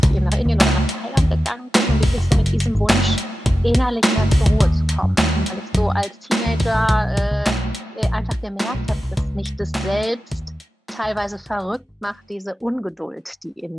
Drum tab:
HH |x-x-x-x-x-x-x-o-|xxx-x-x-x-x-x-ox|x-x-x-x-x-x-x-o-|x-x-x-x-x-x-x-o-|
CP |----x-------x---|----x-------x---|----x-------x---|----x-------x---|
SD |----o-------o---|----o-------o---|----o-------o---|----o-------o---|
BD |o-------o-----o-|o-------o-o---oo|o-------o-----o-|o-o-----o-o---o-|

HH |x-x-x-x-x-x-x-o-|xxx-x-x-x-x-x-ox|
CP |----x-------x---|----x-------xxxx|
SD |----o-------o---|----o-----------|
BD |o-------o-----o-|o-------o-o-----|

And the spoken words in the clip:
ich eben nach Indien oder nach Thailand gegangen bin und wirklich so mit diesem Wunsch, innerlich mehr zur Ruhe zu kommen. Mhm. Weil ich so als Teenager äh, äh einfach gemerkt habe, dass mich das selbst teilweise verrückt macht, diese Ungeduld, die in